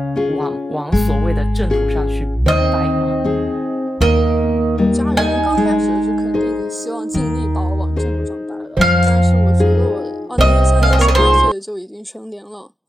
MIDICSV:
0, 0, Header, 1, 5, 480
1, 0, Start_track
1, 0, Key_signature, -4, "major"
1, 0, Tempo, 772201
1, 1546, Time_signature, 4, 2, 24, 8
1, 3947, Tempo, 816327
1, 5387, Tempo, 795756
1, 7026, End_track
2, 0, Start_track
2, 0, Title_t, "Mandolin"
2, 0, Program_c, 0, 25
2, 0, Note_on_c, 0, 77, 77
2, 802, Note_off_c, 0, 77, 0
2, 1543, Note_on_c, 0, 75, 86
2, 2489, Note_off_c, 0, 75, 0
2, 2496, Note_on_c, 0, 75, 86
2, 2952, Note_off_c, 0, 75, 0
2, 3215, Note_on_c, 0, 80, 89
2, 4877, Note_off_c, 0, 80, 0
2, 5395, Note_on_c, 0, 77, 88
2, 6090, Note_off_c, 0, 77, 0
2, 6357, Note_on_c, 0, 75, 92
2, 6611, Note_on_c, 0, 77, 75
2, 6619, Note_off_c, 0, 75, 0
2, 6664, Note_off_c, 0, 77, 0
2, 6671, Note_on_c, 0, 75, 75
2, 6719, Note_off_c, 0, 75, 0
2, 6722, Note_on_c, 0, 73, 77
2, 6763, Note_off_c, 0, 73, 0
2, 6765, Note_on_c, 0, 75, 81
2, 6803, Note_off_c, 0, 75, 0
2, 6805, Note_on_c, 0, 72, 86
2, 7026, Note_off_c, 0, 72, 0
2, 7026, End_track
3, 0, Start_track
3, 0, Title_t, "Nylon-string guitar"
3, 0, Program_c, 1, 24
3, 0, Note_on_c, 1, 49, 56
3, 88, Note_off_c, 1, 49, 0
3, 98, Note_on_c, 1, 61, 45
3, 103, Note_on_c, 1, 65, 39
3, 106, Note_on_c, 1, 68, 52
3, 485, Note_off_c, 1, 61, 0
3, 488, Note_off_c, 1, 65, 0
3, 490, Note_off_c, 1, 68, 0
3, 573, Note_on_c, 1, 56, 64
3, 1045, Note_off_c, 1, 56, 0
3, 1056, Note_on_c, 1, 61, 44
3, 1061, Note_on_c, 1, 65, 44
3, 1063, Note_on_c, 1, 68, 49
3, 1444, Note_off_c, 1, 61, 0
3, 1445, Note_off_c, 1, 65, 0
3, 1448, Note_off_c, 1, 68, 0
3, 1529, Note_on_c, 1, 51, 66
3, 2000, Note_off_c, 1, 51, 0
3, 2017, Note_on_c, 1, 60, 45
3, 2019, Note_on_c, 1, 63, 38
3, 2023, Note_on_c, 1, 68, 49
3, 2401, Note_off_c, 1, 60, 0
3, 2401, Note_off_c, 1, 63, 0
3, 2404, Note_off_c, 1, 68, 0
3, 2492, Note_on_c, 1, 51, 59
3, 2960, Note_off_c, 1, 51, 0
3, 2970, Note_on_c, 1, 58, 42
3, 2972, Note_on_c, 1, 63, 39
3, 2974, Note_on_c, 1, 55, 48
3, 3359, Note_off_c, 1, 58, 0
3, 3359, Note_off_c, 1, 63, 0
3, 3361, Note_off_c, 1, 55, 0
3, 3463, Note_on_c, 1, 56, 61
3, 3933, Note_off_c, 1, 56, 0
3, 3940, Note_on_c, 1, 63, 40
3, 3942, Note_on_c, 1, 68, 42
3, 3946, Note_on_c, 1, 72, 44
3, 4320, Note_off_c, 1, 63, 0
3, 4321, Note_off_c, 1, 68, 0
3, 4324, Note_off_c, 1, 72, 0
3, 4415, Note_on_c, 1, 51, 61
3, 4886, Note_off_c, 1, 51, 0
3, 4896, Note_on_c, 1, 63, 41
3, 4898, Note_on_c, 1, 68, 38
3, 4900, Note_on_c, 1, 72, 45
3, 5286, Note_off_c, 1, 63, 0
3, 5287, Note_off_c, 1, 68, 0
3, 5289, Note_off_c, 1, 72, 0
3, 5384, Note_on_c, 1, 53, 57
3, 5855, Note_off_c, 1, 53, 0
3, 5867, Note_on_c, 1, 63, 46
3, 5870, Note_on_c, 1, 65, 43
3, 5871, Note_on_c, 1, 68, 51
3, 6252, Note_off_c, 1, 63, 0
3, 6253, Note_off_c, 1, 65, 0
3, 6254, Note_off_c, 1, 68, 0
3, 6345, Note_on_c, 1, 48, 64
3, 6811, Note_off_c, 1, 48, 0
3, 6824, Note_on_c, 1, 63, 45
3, 6825, Note_on_c, 1, 65, 40
3, 6829, Note_on_c, 1, 68, 49
3, 7026, Note_off_c, 1, 63, 0
3, 7026, Note_off_c, 1, 65, 0
3, 7026, Note_off_c, 1, 68, 0
3, 7026, End_track
4, 0, Start_track
4, 0, Title_t, "Twelve-string acoustic guitar"
4, 0, Program_c, 2, 25
4, 0, Note_on_c, 2, 61, 76
4, 797, Note_off_c, 2, 61, 0
4, 1530, Note_on_c, 2, 60, 77
4, 2467, Note_off_c, 2, 60, 0
4, 2494, Note_on_c, 2, 58, 70
4, 2951, Note_off_c, 2, 58, 0
4, 3213, Note_on_c, 2, 63, 84
4, 4876, Note_off_c, 2, 63, 0
4, 5368, Note_on_c, 2, 60, 68
4, 6077, Note_off_c, 2, 60, 0
4, 6343, Note_on_c, 2, 60, 81
4, 6586, Note_off_c, 2, 60, 0
4, 6604, Note_on_c, 2, 61, 69
4, 6656, Note_off_c, 2, 61, 0
4, 6658, Note_on_c, 2, 60, 72
4, 6708, Note_on_c, 2, 58, 70
4, 6711, Note_off_c, 2, 60, 0
4, 6761, Note_on_c, 2, 60, 68
4, 6764, Note_off_c, 2, 58, 0
4, 6805, Note_on_c, 2, 56, 64
4, 6818, Note_off_c, 2, 60, 0
4, 7026, Note_off_c, 2, 56, 0
4, 7026, End_track
5, 0, Start_track
5, 0, Title_t, "Upright bass"
5, 0, Program_c, 3, 32
5, 0, Note_on_c, 3, 37, 82
5, 243, Note_off_c, 3, 37, 0
5, 575, Note_on_c, 3, 32, 80
5, 1529, Note_off_c, 3, 32, 0
5, 1529, Note_on_c, 3, 39, 86
5, 2155, Note_off_c, 3, 39, 0
5, 2490, Note_on_c, 3, 39, 80
5, 3453, Note_off_c, 3, 39, 0
5, 3453, Note_on_c, 3, 32, 73
5, 4088, Note_off_c, 3, 32, 0
5, 4414, Note_on_c, 3, 39, 72
5, 5045, Note_off_c, 3, 39, 0
5, 5371, Note_on_c, 3, 41, 88
5, 6002, Note_off_c, 3, 41, 0
5, 6341, Note_on_c, 3, 36, 76
5, 6965, Note_off_c, 3, 36, 0
5, 7026, End_track
0, 0, End_of_file